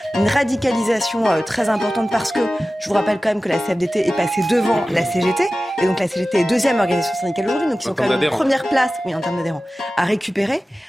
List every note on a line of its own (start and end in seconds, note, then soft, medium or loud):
0.02 0.18 D#5 medium
0.14 0.32 C#5 medium
0.14 0.71 C#5 medium
0.14 0.33 F5 medium
0.14 0.33 A#5 medium
0.14 0.33 C6 medium
0.70 0.88 C#5 medium
0.70 0.89 F5 medium
0.70 0.89 A#5 medium
0.70 0.89 C6 medium
1.00 1.16 C#5 medium
1.00 1.16 F5 medium
1.00 1.16 A#5 medium
1.00 1.16 C6 medium
1.24 1.43 G4 medium
1.24 1.44 A#4 medium
1.24 1.44 D#5 medium
1.24 1.44 G5 medium
1.57 1.75 D#5 medium
1.74 1.86 G#5 medium
1.80 1.99 G4 medium
1.80 2.00 A#4 medium
1.80 2.00 D#5 medium
1.80 2.00 G5 medium
1.85 2.27 G5 medium
2.11 2.27 G4 soft
2.11 2.27 A#4 medium
2.11 2.27 D#5 medium
2.11 2.28 G5 medium
2.29 2.42 F5 medium
2.35 2.55 D#4 medium
2.35 2.55 G#4 medium
2.35 2.56 C5 medium
2.35 2.56 D#5 medium
2.41 2.96 D#5 medium
2.94 3.13 D#4 medium
2.94 3.13 G#4 medium
2.94 3.13 C5 medium
2.94 3.14 D#5 medium
3.51 3.70 D#4 medium
3.51 3.70 G#4 medium
3.51 3.70 C#5 medium
3.51 3.71 F5 medium
3.85 4.13 D#5 medium
4.08 4.27 D#4 soft
4.08 4.27 G#4 soft
4.08 4.28 C#5 medium
4.08 4.28 F5 medium
4.12 4.57 G#5 loud
4.56 4.83 G5 medium
4.65 4.84 F4 medium
4.65 4.84 A#4 medium
4.65 4.84 C#5 medium
4.65 4.84 F5 medium
4.99 5.26 F5 loud
5.22 5.41 F4 medium
5.22 5.41 A#4 medium
5.22 5.41 C#5 medium
5.22 5.41 F5 medium
5.22 5.68 G#5 loud
5.51 5.68 F4 medium
5.51 5.68 A#4 medium
5.51 5.68 C#5 medium
5.51 5.69 F5 medium
5.67 5.95 G5 medium
5.78 5.97 A#4 medium
5.78 5.97 C5 medium
5.78 5.97 F5 medium
5.78 5.97 G5 medium
6.11 6.38 C5 medium
6.34 6.53 A#4 medium
6.34 6.53 C5 medium
6.34 6.54 E5 medium
6.34 6.69 E5 medium
6.34 6.54 G5 medium
6.64 6.81 A#4 medium
6.64 6.81 C5 medium
6.64 6.82 E5 medium
6.64 7.81 F5 medium
6.64 6.82 G5 soft
6.91 7.10 G#4 medium
6.91 7.10 C5 medium
6.91 7.10 F5 medium
6.91 7.10 G5 medium
7.48 7.67 G#4 medium
7.48 7.67 C5 medium
7.48 7.68 F5 medium
7.48 7.68 G5 medium
8.06 8.25 G#4 medium
8.06 8.25 C5 medium
8.06 8.26 F5 medium
8.06 8.26 G5 medium
8.40 8.68 C5 medium
8.64 8.83 G#4 medium
8.64 8.83 C5 soft
8.64 8.84 F5 medium
8.64 9.11 F5 medium
8.64 8.84 G5 soft
9.10 9.24 D#5 medium
9.22 9.41 C#5 medium
9.22 9.80 C#5 medium
9.22 9.41 F5 medium
9.22 9.41 A#5 medium
9.22 9.41 C6 medium
9.79 9.98 C#5 medium
9.79 9.98 F5 soft
9.79 9.98 A#5 medium
9.79 9.98 C6 medium